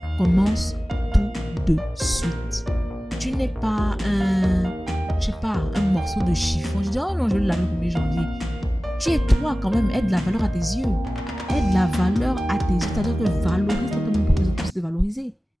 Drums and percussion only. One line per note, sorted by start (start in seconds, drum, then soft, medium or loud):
0.25 kick medium
0.47 snare loud
0.91 kick loud
1.35 snare loud
1.57 kick medium
2.01 kick loud
2.23 snare loud
2.67 kick loud
3.12 snare loud
3.33 kick medium
3.78 kick medium
4.00 snare loud
4.44 kick loud
4.88 snare loud
5.10 kick medium
5.54 kick medium
5.76 snare loud
6.20 kick loud
6.65 snare loud
7.31 kick loud
7.53 snare loud
7.97 kick loud
8.41 snare loud
8.63 kick medium
9.07 kick loud
9.29 snare loud
9.73 kick loud
10.18 snare loud
10.39 kick medium
10.84 kick medium
11.06 clap medium
11.17 clap medium
11.28 clap medium
11.39 clap medium
11.50 kick loud
11.50 closed hi-hat medium
11.50 crash medium
11.72 closed hi-hat medium
11.94 snare loud
11.94 clap medium
11.94 closed hi-hat medium
12.16 kick medium
12.16 closed hi-hat medium
12.38 closed hi-hat medium
12.60 kick loud
12.60 closed hi-hat medium
12.82 snare loud
12.82 clap loud
12.82 closed hi-hat medium
13.04 closed hi-hat medium
13.26 kick loud
13.26 closed hi-hat medium
13.48 closed hi-hat medium
13.71 snare loud
13.71 clap medium
13.71 closed hi-hat medium
13.93 closed hi-hat medium
14.14 closed hi-hat medium
14.37 kick loud
14.37 closed hi-hat medium
14.59 snare loud
14.59 clap loud
14.59 closed hi-hat medium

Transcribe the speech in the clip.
Commence tout de suite. Tu n'es pas un, je sais pas, un morceau de chiffon. Je dis, oh non, je vais le laver le 1er janvier. Tu es toi quand même. Aide la valeur à tes yeux. Aide la valeur à tes yeux. C'est-à-dire que valorise toi-même pour que les autres puissent te valoriser.